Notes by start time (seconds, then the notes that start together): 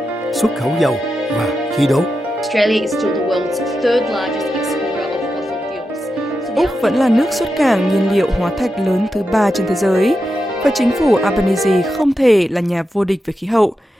Already playing: A#2 D#4 G#4 F5
0.08 F4 D5
0.22 C5
0.35 D4 F5
0.49 D#5
0.62 A#4 F5
0.76 G#4 D5
0.90 D#5
1.03 D#4 D#5
1.17 C5
1.30 D4 D5
1.43 D#4 A#4
1.57 F5
1.70 F4 D5
1.85 C5
1.97 D4 F5
2.11 D#5
2.24 A#4 F5
2.38 G#4 D5
2.52 D#5
2.65 D#2 D4 D#4 G4 D#5
2.78 C5
2.92 D4 D5
3.05 D#4 A#4
3.19 F5
3.32 F4 D5
3.45 C5
3.59 D4 F5
3.73 D#5
3.86 A#4 F5
4.00 G4 D5
4.13 D#5
4.27 D#4 D#5
4.40 C5
4.54 D4 D5
4.68 D#4 A#4
4.81 F5
4.94 F4 D5
5.08 C5
5.21 D4 F5
5.35 D#5
5.49 A#4 F5
5.62 G4 D5
5.76 D#5
5.89 A#2 D#4 G#4 D#5
6.03 C5
6.16 D4 D5
6.30 D#4 A#4
6.44 F5
6.57 F4 D5
6.71 C5
6.84 D4 F5
6.98 D#5
7.11 A#4 F5
7.25 G#4 D5
7.39 D#5
7.52 D#4 D#5
7.66 C5
7.78 D4 D5
7.92 D#4 A#4
8.06 F5
8.19 F4 D5
8.33 C5
8.46 D4 F5
8.61 D#5
8.73 A#4 F5
8.87 G#4 D5
9.00 D#5
9.14 G#2 G4 C5 D#5
9.27 F4 A#4
9.41 C5
9.54 D#4 G#4
9.68 F4 F5
9.82 C5
9.94 G4 A#4
10.08 F5
10.22 D#4 D#5
10.35 F5
10.49 A#4 C5
10.62 G#4 D#5
10.76 D#5
10.89 F4 A#4
11.03 C5
11.16 D#4 G#4
11.30 F4 F5
11.43 C5
11.57 G4 A#4
11.71 F5
11.84 D#4 D#5
11.97 F5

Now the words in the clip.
xuất khẩu dầu và khí đốt. Úc vẫn là nước xuất cảng nhiên liệu hóa thạch lớn thứ ba trên thế giới, và chính phủ Albanese không thể là nhà vô địch về khí hậu